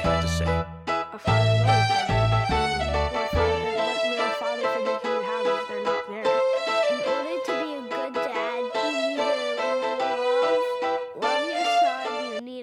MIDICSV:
0, 0, Header, 1, 4, 480
1, 0, Start_track
1, 0, Tempo, 410116
1, 47, Time_signature, 3, 2, 24, 8
1, 3407, Tempo, 421053
1, 5807, Tempo, 413508
1, 14372, End_track
2, 0, Start_track
2, 0, Title_t, "Violin section"
2, 0, Program_c, 0, 48
2, 70, Note_on_c, 0, 74, 80
2, 510, Note_off_c, 0, 74, 0
2, 1472, Note_on_c, 0, 76, 101
2, 1924, Note_off_c, 0, 76, 0
2, 1957, Note_on_c, 0, 79, 121
2, 2305, Note_off_c, 0, 79, 0
2, 2326, Note_on_c, 0, 78, 87
2, 2433, Note_on_c, 0, 76, 91
2, 2440, Note_off_c, 0, 78, 0
2, 2816, Note_off_c, 0, 76, 0
2, 2852, Note_on_c, 0, 79, 80
2, 2925, Note_off_c, 0, 79, 0
2, 2929, Note_on_c, 0, 78, 110
2, 3294, Note_on_c, 0, 76, 71
2, 3298, Note_off_c, 0, 78, 0
2, 3405, Note_off_c, 0, 76, 0
2, 3420, Note_on_c, 0, 74, 72
2, 3914, Note_on_c, 0, 69, 85
2, 4157, Note_off_c, 0, 74, 0
2, 4282, Note_off_c, 0, 69, 0
2, 4283, Note_on_c, 0, 77, 70
2, 4363, Note_off_c, 0, 77, 0
2, 4376, Note_on_c, 0, 76, 103
2, 4854, Note_off_c, 0, 76, 0
2, 4880, Note_on_c, 0, 74, 87
2, 5127, Note_off_c, 0, 74, 0
2, 5146, Note_on_c, 0, 74, 69
2, 5333, Note_off_c, 0, 74, 0
2, 5370, Note_on_c, 0, 72, 78
2, 5608, Note_off_c, 0, 72, 0
2, 5642, Note_on_c, 0, 72, 74
2, 5728, Note_off_c, 0, 72, 0
2, 5828, Note_on_c, 0, 71, 89
2, 6985, Note_off_c, 0, 71, 0
2, 7236, Note_on_c, 0, 72, 85
2, 7576, Note_off_c, 0, 72, 0
2, 7607, Note_on_c, 0, 76, 95
2, 7941, Note_on_c, 0, 74, 82
2, 7970, Note_off_c, 0, 76, 0
2, 8171, Note_off_c, 0, 74, 0
2, 8171, Note_on_c, 0, 72, 71
2, 8651, Note_on_c, 0, 71, 67
2, 8654, Note_off_c, 0, 72, 0
2, 9135, Note_off_c, 0, 71, 0
2, 9615, Note_on_c, 0, 71, 68
2, 10078, Note_off_c, 0, 71, 0
2, 10143, Note_on_c, 0, 76, 89
2, 10618, Note_off_c, 0, 76, 0
2, 10637, Note_on_c, 0, 74, 84
2, 11073, Note_off_c, 0, 74, 0
2, 11132, Note_on_c, 0, 72, 77
2, 11592, Note_off_c, 0, 72, 0
2, 11620, Note_on_c, 0, 71, 99
2, 12765, Note_off_c, 0, 71, 0
2, 13045, Note_on_c, 0, 74, 97
2, 13367, Note_off_c, 0, 74, 0
2, 13422, Note_on_c, 0, 77, 104
2, 13742, Note_off_c, 0, 77, 0
2, 13760, Note_on_c, 0, 76, 80
2, 13886, Note_off_c, 0, 76, 0
2, 13900, Note_on_c, 0, 76, 57
2, 13967, Note_off_c, 0, 76, 0
2, 13984, Note_on_c, 0, 74, 87
2, 14345, Note_off_c, 0, 74, 0
2, 14372, End_track
3, 0, Start_track
3, 0, Title_t, "Cavaquinho"
3, 0, Program_c, 1, 24
3, 50, Note_on_c, 1, 64, 68
3, 55, Note_on_c, 1, 68, 71
3, 66, Note_on_c, 1, 76, 72
3, 68, Note_on_c, 1, 71, 58
3, 207, Note_off_c, 1, 64, 0
3, 209, Note_off_c, 1, 68, 0
3, 215, Note_off_c, 1, 76, 0
3, 216, Note_off_c, 1, 71, 0
3, 533, Note_on_c, 1, 64, 61
3, 544, Note_on_c, 1, 68, 65
3, 555, Note_on_c, 1, 71, 54
3, 557, Note_on_c, 1, 76, 61
3, 689, Note_off_c, 1, 64, 0
3, 695, Note_off_c, 1, 68, 0
3, 701, Note_off_c, 1, 71, 0
3, 701, Note_off_c, 1, 76, 0
3, 1019, Note_on_c, 1, 64, 60
3, 1024, Note_on_c, 1, 68, 76
3, 1029, Note_on_c, 1, 71, 81
3, 1039, Note_on_c, 1, 76, 80
3, 1172, Note_off_c, 1, 64, 0
3, 1174, Note_off_c, 1, 68, 0
3, 1176, Note_off_c, 1, 71, 0
3, 1182, Note_off_c, 1, 76, 0
3, 1491, Note_on_c, 1, 67, 70
3, 1491, Note_on_c, 1, 69, 70
3, 1496, Note_on_c, 1, 76, 85
3, 1499, Note_on_c, 1, 74, 76
3, 1647, Note_off_c, 1, 67, 0
3, 1647, Note_off_c, 1, 69, 0
3, 1649, Note_off_c, 1, 76, 0
3, 1650, Note_off_c, 1, 74, 0
3, 1956, Note_on_c, 1, 67, 62
3, 1959, Note_on_c, 1, 69, 63
3, 1970, Note_on_c, 1, 76, 70
3, 1971, Note_on_c, 1, 74, 70
3, 2117, Note_off_c, 1, 67, 0
3, 2119, Note_off_c, 1, 69, 0
3, 2124, Note_off_c, 1, 76, 0
3, 2125, Note_off_c, 1, 74, 0
3, 2215, Note_on_c, 1, 67, 57
3, 2225, Note_on_c, 1, 69, 53
3, 2230, Note_on_c, 1, 74, 63
3, 2233, Note_on_c, 1, 76, 55
3, 2352, Note_off_c, 1, 67, 0
3, 2357, Note_off_c, 1, 69, 0
3, 2360, Note_off_c, 1, 74, 0
3, 2361, Note_off_c, 1, 76, 0
3, 2439, Note_on_c, 1, 67, 65
3, 2450, Note_on_c, 1, 73, 66
3, 2451, Note_on_c, 1, 69, 64
3, 2456, Note_on_c, 1, 76, 67
3, 2599, Note_off_c, 1, 67, 0
3, 2604, Note_off_c, 1, 73, 0
3, 2605, Note_off_c, 1, 69, 0
3, 2607, Note_off_c, 1, 76, 0
3, 2707, Note_on_c, 1, 67, 61
3, 2714, Note_on_c, 1, 73, 55
3, 2716, Note_on_c, 1, 69, 57
3, 2717, Note_on_c, 1, 76, 59
3, 2838, Note_off_c, 1, 67, 0
3, 2841, Note_off_c, 1, 73, 0
3, 2842, Note_off_c, 1, 69, 0
3, 2843, Note_off_c, 1, 76, 0
3, 2934, Note_on_c, 1, 66, 56
3, 2940, Note_on_c, 1, 69, 84
3, 2944, Note_on_c, 1, 74, 75
3, 2944, Note_on_c, 1, 76, 74
3, 3086, Note_off_c, 1, 66, 0
3, 3088, Note_off_c, 1, 69, 0
3, 3090, Note_off_c, 1, 76, 0
3, 3091, Note_off_c, 1, 74, 0
3, 3435, Note_on_c, 1, 66, 59
3, 3439, Note_on_c, 1, 74, 71
3, 3440, Note_on_c, 1, 69, 56
3, 3449, Note_on_c, 1, 76, 58
3, 3575, Note_off_c, 1, 66, 0
3, 3577, Note_off_c, 1, 74, 0
3, 3578, Note_off_c, 1, 69, 0
3, 3582, Note_off_c, 1, 76, 0
3, 3669, Note_on_c, 1, 66, 46
3, 3669, Note_on_c, 1, 69, 47
3, 3686, Note_on_c, 1, 76, 55
3, 3690, Note_on_c, 1, 74, 59
3, 3799, Note_off_c, 1, 66, 0
3, 3799, Note_off_c, 1, 69, 0
3, 3808, Note_off_c, 1, 76, 0
3, 3810, Note_off_c, 1, 74, 0
3, 3905, Note_on_c, 1, 64, 54
3, 3909, Note_on_c, 1, 68, 58
3, 3918, Note_on_c, 1, 71, 53
3, 3922, Note_on_c, 1, 74, 62
3, 4054, Note_off_c, 1, 64, 0
3, 4056, Note_off_c, 1, 68, 0
3, 4060, Note_off_c, 1, 71, 0
3, 4062, Note_off_c, 1, 74, 0
3, 4389, Note_on_c, 1, 64, 53
3, 4398, Note_on_c, 1, 69, 65
3, 4400, Note_on_c, 1, 76, 54
3, 4409, Note_on_c, 1, 72, 53
3, 4535, Note_off_c, 1, 64, 0
3, 4540, Note_off_c, 1, 69, 0
3, 4541, Note_off_c, 1, 76, 0
3, 4545, Note_off_c, 1, 72, 0
3, 4860, Note_on_c, 1, 64, 49
3, 4869, Note_on_c, 1, 69, 47
3, 4872, Note_on_c, 1, 76, 55
3, 4880, Note_on_c, 1, 72, 59
3, 5013, Note_off_c, 1, 64, 0
3, 5017, Note_off_c, 1, 69, 0
3, 5019, Note_off_c, 1, 76, 0
3, 5023, Note_off_c, 1, 72, 0
3, 5369, Note_on_c, 1, 64, 57
3, 5370, Note_on_c, 1, 72, 50
3, 5372, Note_on_c, 1, 69, 55
3, 5381, Note_on_c, 1, 76, 55
3, 5504, Note_off_c, 1, 64, 0
3, 5505, Note_off_c, 1, 72, 0
3, 5506, Note_off_c, 1, 69, 0
3, 5510, Note_off_c, 1, 76, 0
3, 5617, Note_on_c, 1, 64, 45
3, 5626, Note_on_c, 1, 76, 58
3, 5629, Note_on_c, 1, 69, 44
3, 5631, Note_on_c, 1, 72, 50
3, 5733, Note_off_c, 1, 64, 0
3, 5737, Note_off_c, 1, 76, 0
3, 5739, Note_off_c, 1, 69, 0
3, 5740, Note_off_c, 1, 72, 0
3, 5832, Note_on_c, 1, 64, 61
3, 5837, Note_on_c, 1, 68, 69
3, 5842, Note_on_c, 1, 71, 59
3, 5848, Note_on_c, 1, 76, 69
3, 5976, Note_off_c, 1, 64, 0
3, 5979, Note_off_c, 1, 68, 0
3, 5981, Note_off_c, 1, 71, 0
3, 5984, Note_off_c, 1, 76, 0
3, 6307, Note_on_c, 1, 64, 59
3, 6311, Note_on_c, 1, 68, 55
3, 6324, Note_on_c, 1, 71, 63
3, 6329, Note_on_c, 1, 76, 63
3, 6452, Note_off_c, 1, 64, 0
3, 6454, Note_off_c, 1, 68, 0
3, 6460, Note_off_c, 1, 71, 0
3, 6463, Note_off_c, 1, 76, 0
3, 6772, Note_on_c, 1, 64, 58
3, 6790, Note_on_c, 1, 68, 70
3, 6793, Note_on_c, 1, 71, 73
3, 6795, Note_on_c, 1, 76, 74
3, 6922, Note_off_c, 1, 64, 0
3, 6931, Note_off_c, 1, 68, 0
3, 6933, Note_off_c, 1, 71, 0
3, 6934, Note_off_c, 1, 76, 0
3, 7233, Note_on_c, 1, 64, 73
3, 7237, Note_on_c, 1, 69, 77
3, 7237, Note_on_c, 1, 72, 65
3, 7246, Note_on_c, 1, 76, 86
3, 7389, Note_off_c, 1, 64, 0
3, 7391, Note_off_c, 1, 69, 0
3, 7391, Note_off_c, 1, 72, 0
3, 7395, Note_off_c, 1, 76, 0
3, 7719, Note_on_c, 1, 64, 52
3, 7727, Note_on_c, 1, 69, 57
3, 7735, Note_on_c, 1, 72, 55
3, 7747, Note_on_c, 1, 76, 65
3, 7869, Note_off_c, 1, 64, 0
3, 7873, Note_off_c, 1, 69, 0
3, 7877, Note_off_c, 1, 72, 0
3, 7882, Note_off_c, 1, 76, 0
3, 8177, Note_on_c, 1, 64, 58
3, 8191, Note_on_c, 1, 69, 66
3, 8197, Note_on_c, 1, 72, 67
3, 8202, Note_on_c, 1, 76, 62
3, 8336, Note_off_c, 1, 64, 0
3, 8343, Note_off_c, 1, 69, 0
3, 8346, Note_off_c, 1, 72, 0
3, 8349, Note_off_c, 1, 76, 0
3, 8662, Note_on_c, 1, 64, 60
3, 8666, Note_on_c, 1, 68, 74
3, 8669, Note_on_c, 1, 71, 70
3, 8674, Note_on_c, 1, 76, 65
3, 8817, Note_off_c, 1, 64, 0
3, 8819, Note_off_c, 1, 68, 0
3, 8820, Note_off_c, 1, 71, 0
3, 8823, Note_off_c, 1, 76, 0
3, 9161, Note_on_c, 1, 64, 53
3, 9167, Note_on_c, 1, 71, 54
3, 9172, Note_on_c, 1, 68, 49
3, 9174, Note_on_c, 1, 76, 62
3, 9309, Note_off_c, 1, 64, 0
3, 9312, Note_off_c, 1, 71, 0
3, 9314, Note_off_c, 1, 68, 0
3, 9315, Note_off_c, 1, 76, 0
3, 9432, Note_on_c, 1, 64, 47
3, 9445, Note_on_c, 1, 71, 52
3, 9446, Note_on_c, 1, 68, 52
3, 9455, Note_on_c, 1, 76, 56
3, 9553, Note_off_c, 1, 64, 0
3, 9559, Note_off_c, 1, 71, 0
3, 9560, Note_off_c, 1, 68, 0
3, 9564, Note_off_c, 1, 76, 0
3, 9668, Note_on_c, 1, 64, 48
3, 9678, Note_on_c, 1, 71, 50
3, 9679, Note_on_c, 1, 68, 49
3, 9685, Note_on_c, 1, 76, 55
3, 9809, Note_off_c, 1, 64, 0
3, 9814, Note_off_c, 1, 71, 0
3, 9815, Note_off_c, 1, 68, 0
3, 9818, Note_off_c, 1, 76, 0
3, 10134, Note_on_c, 1, 69, 61
3, 10139, Note_on_c, 1, 64, 65
3, 10140, Note_on_c, 1, 76, 67
3, 10147, Note_on_c, 1, 72, 60
3, 10286, Note_off_c, 1, 69, 0
3, 10288, Note_off_c, 1, 64, 0
3, 10289, Note_off_c, 1, 76, 0
3, 10292, Note_off_c, 1, 72, 0
3, 10627, Note_on_c, 1, 64, 47
3, 10636, Note_on_c, 1, 69, 60
3, 10645, Note_on_c, 1, 72, 51
3, 10651, Note_on_c, 1, 76, 55
3, 10775, Note_off_c, 1, 64, 0
3, 10779, Note_off_c, 1, 69, 0
3, 10784, Note_off_c, 1, 72, 0
3, 10786, Note_off_c, 1, 76, 0
3, 11093, Note_on_c, 1, 64, 56
3, 11099, Note_on_c, 1, 69, 56
3, 11108, Note_on_c, 1, 72, 58
3, 11114, Note_on_c, 1, 76, 58
3, 11249, Note_off_c, 1, 64, 0
3, 11252, Note_off_c, 1, 69, 0
3, 11257, Note_off_c, 1, 72, 0
3, 11260, Note_off_c, 1, 76, 0
3, 11379, Note_on_c, 1, 64, 42
3, 11385, Note_on_c, 1, 69, 50
3, 11392, Note_on_c, 1, 72, 50
3, 11398, Note_on_c, 1, 76, 58
3, 11497, Note_off_c, 1, 64, 0
3, 11500, Note_off_c, 1, 69, 0
3, 11504, Note_off_c, 1, 72, 0
3, 11507, Note_off_c, 1, 76, 0
3, 11585, Note_on_c, 1, 67, 72
3, 11587, Note_on_c, 1, 64, 68
3, 11591, Note_on_c, 1, 71, 69
3, 11609, Note_on_c, 1, 76, 60
3, 11734, Note_off_c, 1, 67, 0
3, 11735, Note_off_c, 1, 64, 0
3, 11737, Note_off_c, 1, 71, 0
3, 11746, Note_off_c, 1, 76, 0
3, 12078, Note_on_c, 1, 67, 57
3, 12081, Note_on_c, 1, 64, 48
3, 12088, Note_on_c, 1, 76, 55
3, 12089, Note_on_c, 1, 71, 59
3, 12220, Note_off_c, 1, 67, 0
3, 12222, Note_off_c, 1, 64, 0
3, 12226, Note_off_c, 1, 71, 0
3, 12226, Note_off_c, 1, 76, 0
3, 12541, Note_on_c, 1, 64, 63
3, 12548, Note_on_c, 1, 67, 62
3, 12557, Note_on_c, 1, 71, 63
3, 12565, Note_on_c, 1, 76, 63
3, 12690, Note_off_c, 1, 64, 0
3, 12694, Note_off_c, 1, 67, 0
3, 12698, Note_off_c, 1, 71, 0
3, 12702, Note_off_c, 1, 76, 0
3, 13009, Note_on_c, 1, 62, 65
3, 13009, Note_on_c, 1, 69, 66
3, 13015, Note_on_c, 1, 74, 81
3, 13027, Note_on_c, 1, 77, 78
3, 13161, Note_off_c, 1, 62, 0
3, 13161, Note_off_c, 1, 69, 0
3, 13164, Note_off_c, 1, 74, 0
3, 13170, Note_off_c, 1, 77, 0
3, 13495, Note_on_c, 1, 62, 55
3, 13501, Note_on_c, 1, 69, 60
3, 13509, Note_on_c, 1, 74, 53
3, 13516, Note_on_c, 1, 77, 56
3, 13644, Note_off_c, 1, 62, 0
3, 13647, Note_off_c, 1, 69, 0
3, 13651, Note_off_c, 1, 74, 0
3, 13654, Note_off_c, 1, 77, 0
3, 13969, Note_on_c, 1, 69, 53
3, 13973, Note_on_c, 1, 62, 57
3, 13983, Note_on_c, 1, 74, 56
3, 13992, Note_on_c, 1, 77, 65
3, 14122, Note_off_c, 1, 69, 0
3, 14124, Note_off_c, 1, 62, 0
3, 14129, Note_off_c, 1, 74, 0
3, 14133, Note_off_c, 1, 77, 0
3, 14372, End_track
4, 0, Start_track
4, 0, Title_t, "Upright bass"
4, 0, Program_c, 2, 32
4, 47, Note_on_c, 2, 40, 93
4, 675, Note_off_c, 2, 40, 0
4, 1489, Note_on_c, 2, 33, 96
4, 2111, Note_off_c, 2, 33, 0
4, 2445, Note_on_c, 2, 33, 100
4, 2757, Note_off_c, 2, 33, 0
4, 2917, Note_on_c, 2, 38, 87
4, 3548, Note_off_c, 2, 38, 0
4, 3883, Note_on_c, 2, 40, 75
4, 4198, Note_off_c, 2, 40, 0
4, 14372, End_track
0, 0, End_of_file